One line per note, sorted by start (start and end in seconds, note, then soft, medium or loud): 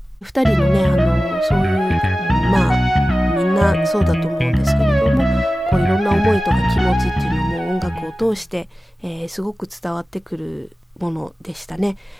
0.45 0.75 C#2 loud
0.45 0.60 E5 loud
0.59 0.98 C#5 medium
0.84 0.94 C#2 medium
0.97 1.18 B1 medium
0.97 1.35 E5 medium
1.35 1.52 D#5 medium
1.50 1.60 F#1 loud
1.50 1.79 F#5 medium
1.64 1.74 F#2 medium
1.77 2.31 G#5 loud
1.90 2.00 E2 medium
2.03 2.13 F#2 loud
2.29 2.39 B1 medium
2.29 2.55 A#5 loud
2.43 2.53 A#1 medium
2.56 2.86 B1 loud
2.56 2.62 G#5 loud
2.70 3.11 F#5 loud
2.95 3.05 C#2 medium
3.08 3.28 B1 medium
3.08 3.37 D#5 loud
3.35 3.64 C#5 medium
3.61 3.71 E2 medium
3.61 4.41 D#5 medium
3.74 3.84 E3 medium
4.01 4.11 E2 medium
4.14 4.24 E3 medium
4.40 4.50 B2 medium
4.53 4.63 C2 medium
4.66 4.96 C#2 loud
4.66 4.72 E5 medium
4.80 5.17 C#5 loud
5.05 5.16 C#2 medium
5.19 5.39 B1 medium
5.19 5.67 E5 medium
5.66 5.74 F5 medium
5.72 5.82 F#1 loud
5.72 6.00 F#5 medium
5.85 5.95 F#2 medium
5.99 6.53 G#5 loud
6.11 6.21 E2 medium
6.24 6.34 F#2 medium
6.50 6.60 B1 medium
6.50 6.77 A#5 loud
6.64 6.74 A#1 medium
6.77 7.07 B1 loud
6.77 6.93 F#5 loud
6.91 7.32 G#5 loud
7.16 7.26 C#2 medium
7.30 7.49 B1 medium
7.30 7.58 A#5 loud
7.57 7.85 F#5 loud
7.82 7.92 E2 loud
7.82 8.62 G#5 medium
7.95 8.05 E3 medium
8.21 8.31 B2 medium
8.35 8.45 E3 medium
8.61 8.71 B2 medium
8.75 8.84 D#2 medium